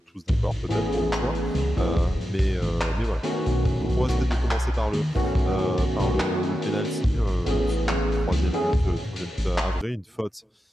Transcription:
0.28 A1, kick, closed hi-hat
0.51 closed hi-hat
0.69 A1 E3 A3 B3 C#4 G#4, closed hi-hat
0.92 closed hi-hat
1.12 clap, closed hi-hat
1.35 closed hi-hat
1.55 C#2, closed hi-hat
1.77 E3 A3 B3 C#4 G#4, kick, closed hi-hat
1.97 E1, kick, closed hi-hat
2.21 closed hi-hat
2.39 kick, closed hi-hat
2.62 A1, closed hi-hat
2.81 clap, closed hi-hat
3.04 closed hi-hat
3.23 D#3 A3 B3 C#4 F#4, closed hi-hat
3.46 B1, closed hi-hat
3.65 kick, closed hi-hat
3.89 B1, closed hi-hat
4.08 B1 D#3 A3 B3 C#4 F#4, closed hi-hat
4.31 clap, closed hi-hat
4.50 clap, closed hi-hat
4.74 closed hi-hat
4.93 D#2, closed hi-hat
5.15 D#3 A3 B3 C#4 F#4, kick, closed hi-hat
5.35 kick, closed hi-hat
5.59 closed hi-hat
5.78 kick, closed hi-hat
5.98 B1 D#3 A3 B3 C#4 F#4, closed hi-hat
6.20 clap, closed hi-hat
6.43 closed hi-hat
6.62 closed hi-hat
6.85 closed hi-hat
7.04 A1, kick, closed hi-hat
7.27 closed hi-hat
7.45 A1 E3 A3 B3 C#4 G#4, closed hi-hat
7.69 closed hi-hat
7.89 clap, closed hi-hat
8.12 closed hi-hat
8.31 C#2, closed hi-hat
8.53 E3 A3 B3 C#4 G#4, closed hi-hat
8.73 E1, kick, closed hi-hat
8.96 closed hi-hat
9.16 closed hi-hat
9.38 A1, closed hi-hat
9.58 clap, closed hi-hat

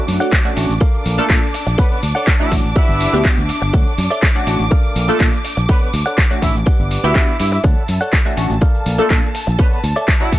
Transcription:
Already playing: A3 D4 F#4 D6
0.08 F#2, open hi-hat
0.20 A4 C#5 D5 F#5, shaker
0.32 kick, clap, shaker
0.44 A3 C#4 D4 F#4, shaker
0.56 A1 A3 C#4 D4 F#4, muted clean electric guitar stroke, open hi-hat
0.69 A1, shaker
0.81 A4 A#4 D5 F5, kick, shaker
0.94 shaker
1.06 A#1, open hi-hat
1.18 A3 A#3 D4 F4 A4, muted fingered electric bass stroke, shaker
1.29 A#2 A3 A#3 D4 F4 A4, kick, clap, shaker
1.43 shaker
1.54 muted clean electric guitar stroke, open hi-hat
1.67 A#1, muted clean electric guitar stroke, shaker
1.78 B3 A4 B4 C#5 D5 F#5, kick, shaker
1.91 B3 B4, shaker
2.03 D2, open hi-hat
2.15 A4 C#5 D5 F#5, shaker
2.27 kick, clap, shaker
2.40 A3 C#4 D4 E4 F#4 E5, shaker
2.51 A1 A3 C#4 D4 F#4, muted clean electric guitar stroke, kick, open hi-hat
2.64 A1, shaker
2.76 E4 G4 B4 D5 E5 F#5, kick, shaker
2.89 G1, shaker
3.00 open hi-hat
3.13 D2 B3 D4 F#4 G4, shaker
3.25 B3 D4 F#4 G4, kick, clap, shaker
3.38 D2, shaker
3.49 muted clean electric guitar stroke, muted fingered electric bass stroke, open hi-hat
3.62 G1, muted clean electric guitar stroke, shaker
3.74 D2 A4 C#5 D5 F#5, kick, shaker
3.87 shaker
3.98 F#2, open hi-hat
4.10 A4 C#5 D5 E5, shaker
4.23 kick, clap, shaker
4.35 A3 C#4 D4 F#4, shaker
4.47 A1 A3 C#4 D4 F#4, muted clean electric guitar stroke, open hi-hat
4.60 A1, shaker
4.71 A4 A#4 D5 F5, kick, shaker
4.85 shaker
4.96 A#1, open hi-hat
5.08 A3 A#3 D4 F4 A4, muted fingered electric bass stroke, shaker
5.20 A#2 A3 A#3 D4 F4 A4, kick, clap, shaker
5.34 shaker
5.45 muted clean electric guitar stroke, open hi-hat
5.57 A#1, muted clean electric guitar stroke, shaker
5.69 B3 A4 B4 C#5 D5 F#5, kick, shaker
5.82 B3 B4, shaker
5.93 D2, open hi-hat
6.06 A4 C#5 D5 F#5, shaker
6.18 kick, clap, shaker
6.30 A3 C#4 D4 F#4, shaker
6.42 A1 A3 C#4 D4 E4 F#4 E5, muted clean electric guitar stroke, kick, open hi-hat
6.55 A1, shaker
6.66 G4 B4 D5 F#5, kick, shaker
6.79 G1, shaker
6.91 open hi-hat
7.03 D2 B3 D4 E4 F#4 G4 E5, shaker
7.15 B3 D4 F#4 G4, kick, clap, shaker
7.29 shaker
7.40 G2 E4 E5, muted clean electric guitar stroke, open hi-hat
7.52 E4 E5, muted clean electric guitar stroke, shaker
7.64 D2 A4 C#5 D5 F#5 A5, kick, shaker
7.77 shaker
7.88 F#2, open hi-hat
8.01 A4 C#5 D5 F#5, shaker
8.13 kick, clap, shaker
8.25 A3 C#4 D4 F#4, shaker
8.37 A1 A3 C#4 D4 F#4, muted clean electric guitar stroke, open hi-hat
8.50 A1, shaker
8.61 A4 A#4 D5 F5, kick, shaker
8.75 shaker
8.86 A#1, open hi-hat
8.98 A3 A#3 D4 F4 A4, muted fingered electric bass stroke, shaker
9.10 A#2 A3 A#3 D4 F4 A4, kick, clap, shaker
9.24 shaker
9.35 muted clean electric guitar stroke, open hi-hat
9.47 A#1, muted clean electric guitar stroke, shaker
9.59 B3 A4 B4 C#5 D5 F#5, kick, shaker
9.72 B3 B4, shaker
9.84 D2, open hi-hat
9.96 A4 C#5 D5 E5, shaker
10.08 kick, clap, shaker
10.20 A3 C#4 D4 E4 F#4 E5, shaker
10.32 A1 A3 C#4 D4 F#4, muted clean electric guitar stroke, kick, open hi-hat

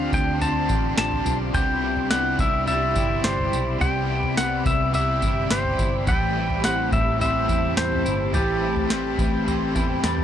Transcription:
Already playing: D3 F3 C4 D4 F4 G4 D5 F5 C6
0.13 D2 D4 G5, kick, floor tom, tambourine
0.39 D3 F3 C4 A5, floor tom, tambourine
0.44 C4 D4 G4
0.69 A1 D4, kick, tambourine
0.98 A1 G4 A5, snare, tambourine
1.11 floor tom
1.25 B1 D4, floor tom, tambourine
1.53 C2 C3 G3 B3 E4 G4 G5 B5 G6, kick, floor tom, tambourine
1.83 E4
1.97 floor tom
2.10 G3 B3 E4 F#5, snare, tambourine
2.15 G4
2.39 C2 E4 E5, kick, floor tom, tambourine
2.66 C3 G3 E5 A6, floor tom, tambourine
2.72 E4 G4
2.96 G1 E4, kick, tambourine
3.24 G1 G4 C5, snare, tambourine
3.38 floor tom
3.52 B1 E4, tambourine
3.79 C2 C3 G3 G5 D6, floor tom, tambourine
3.83 B3 E4 G4
4.09 E4
4.23 floor tom
4.37 B3 F#5, snare, tambourine
4.66 C2 E4 E5, kick, floor tom, tambourine
4.92 C3 G3 E5, floor tom, tambourine
4.98 E4 G4
5.22 G1 E4, kick, tambourine
5.51 G1 G4 C5, snare, tambourine
5.65 floor tom
5.79 G1 E4, kick, tambourine
6.05 A1 A2 E3 G3 C4 G5 A5 B6, kick, floor tom, tambourine
6.10 C4 E4 B4
6.36 E4
6.50 floor tom
6.64 C4 F#5, snare, tambourine
6.92 A1 E4 E5, kick, floor tom, tambourine
7.19 A2 E3 G3 C4 E5, floor tom, tambourine
7.23 C4 E4
7.49 E2 E4, kick, tambourine
7.77 E2 C5, snare, tambourine
7.92 floor tom
8.05 G1 E4, tambourine
8.32 A1 A2 E3 G3 C4 E4 G4 B4 G5 A6, floor tom, tambourine
8.62 E4
8.76 floor tom
8.88 G3 C4 E4 G6, snare, tambourine
8.93 B4
9.19 A1 E4, kick, floor tom, tambourine
9.44 A2 E3 G3 C4, floor tom, tambourine
9.49 C4 E4 B4
9.75 E2 E4, kick, tambourine
10.04 E2 B4 A6, snare, tambourine
10.18 floor tom

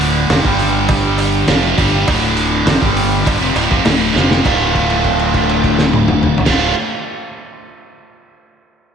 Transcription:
Already playing: D1 D2 A2 D3 A3 D4 F4 D5
0.01 open hi-hat
0.29 F1 F2 C3, snare, open hi-hat, cowbell
0.43 G1 G2 D3 G3 D4 G4 D5, kick
0.59 open hi-hat
0.89 kick, open hi-hat, cowbell
1.18 open hi-hat, cowbell
1.47 F1 F2 C3 F3 A3 D4 F4 D5, snare, open hi-hat, cowbell
1.77 G1 G2 D3 G3, kick, open hi-hat
2.07 D1 D2 A2 D3, kick, open hi-hat, cowbell
2.37 open hi-hat
2.66 F1 F2 C3, snare, open hi-hat, cowbell
2.81 G1 G2 D3 G3, kick
2.97 open hi-hat
3.24 G1 G2 D3, kick, open hi-hat, cowbell
3.40 F1 F2 C3
3.55 D1 D2 A2, open hi-hat, cowbell
3.70 F1 F2 C3, kick, snare
3.85 D1 D2 A2 D3 A3 D4 F4, snare, open hi-hat, cowbell
4.14 F1 F2 C3 F3, snare
4.31 snare
4.42 D1 D2 A2 D3 A3 A#3 D#4 F#4 D#5, kick, crash, cowbell
4.47 F4
4.65 A3 D4 F4 D5
4.75 kick, crash
4.90 crash
5.04 kick, crash
5.19 crash
5.34 kick, crash
5.49 crash
5.64 kick, crash
5.79 snare
5.93 high tom
6.08 mid tom
6.23 mid tom
6.38 floor tom
6.45 D1 D2 A2 D3 A3 D4 F4 D5, kick, snare, crash
6.49 F4

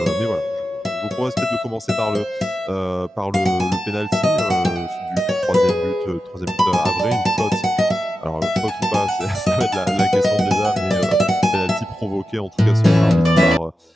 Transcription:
0.06 C#5
0.85 E5
1.11 C#5
1.37 E5
1.89 E5
2.15 C5
2.41 E5
3.34 F5
3.45 F#5
3.60 G#5
3.72 A5
4.12 E5
4.23 D#5
4.38 E5
4.50 F#5
4.65 G5
4.77 F#5
5.17 D#5
5.29 C#5
5.43 C5
5.54 B4
5.69 G#4
6.47 A5
6.59 B5
6.73 G#5
6.85 A5
6.99 D5
7.11 F#5
7.25 A5
7.38 G#5
7.52 A5
7.64 F#5
7.78 D#5
7.90 E5
8.42 E5
8.56 F#5
8.68 G#5
8.82 A5
8.94 G#5
9.08 F#5
9.20 E5
9.35 D5
9.46 D#5
9.60 F#5
9.72 G#5
9.87 F5
9.99 F#5
10.13 B4
10.24 D#5
10.39 F#5
10.51 G#5
10.65 F#5
10.76 E5
10.91 D5
11.02 E5
11.11 D5
11.20 E5
11.28 F#5
11.43 G#5
11.55 A5
11.69 E5
12.59 A2
12.84 E3 A3 C#4 E4
13.11 E2
13.25 D5
13.36 E3 A3 C#4 E4 E5
13.51 D5

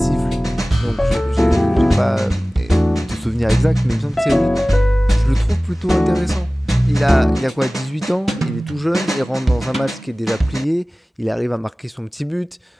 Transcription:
Already playing: E1 C#3 F#3 B3 E4 E5 A5
0.31 hi-hat pedal
0.44 snare
0.58 snare
0.71 A1, brush sweep, kick, snare, crash
0.85 G1
0.98 E1 C#5
1.11 C#2, kick, snare, hi-hat pedal
1.15 A4
1.36 C#3 F#3 B3 E4 A4, snare
1.51 E2, brush sweep, kick, snare
1.56 G4
1.76 C#3 F#3 B3 E4, kick
1.90 G2, kick, snare, hi-hat pedal
2.17 snare
2.30 F#2, brush sweep, kick, snare
2.56 muted upright bass stroke, kick
2.70 E2 E3 A3 D4 F#4, kick, snare, hi-hat pedal
2.95 snare
3.09 D2, brush sweep, kick, snare
3.49 B1, kick, snare, hi-hat pedal
3.75 snare
3.89 A1, brush sweep, kick, snare
4.15 E5, muted upright bass stroke
4.29 F#1 C#3 F#3 B3 E4 C#5, kick, snare, hi-hat pedal
4.55 C#5, snare
4.69 G1, brush sweep, kick, snare
4.73 B4
5.09 A1, kick, snare, hi-hat pedal
5.35 snare
5.49 E2, brush sweep, kick, snare
5.89 D2 E3 A3 D4 F#4, kick, snare, hi-hat pedal
6.14 snare
6.29 C#2, brush sweep, kick, snare
6.68 B1, kick, snare, hi-hat pedal
6.94 snare
7.08 D2 E3 A3 D4 F#4, snare
7.35 snare
7.48 hi-hat pedal
7.61 snare
7.74 snare
8.01 snare
8.28 hi-hat pedal, high tom
8.41 mid tom
8.68 floor tom
8.95 snare
9.08 snare, hi-hat pedal
9.34 snare
9.47 kick
9.61 snare
9.74 high tom
9.87 snare, hi-hat pedal
10.27 snare
10.40 kick
10.54 snare

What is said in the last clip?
siffle. Donc j'ai, pas de souvenir exact, mais il me semble que c'est lui. Je le trouve plutôt intéressant. Il a, il a quoi, 18 ans, il est tout jeune, il rentre dans un match qui est déjà plié, il arrive à marquer son petit but,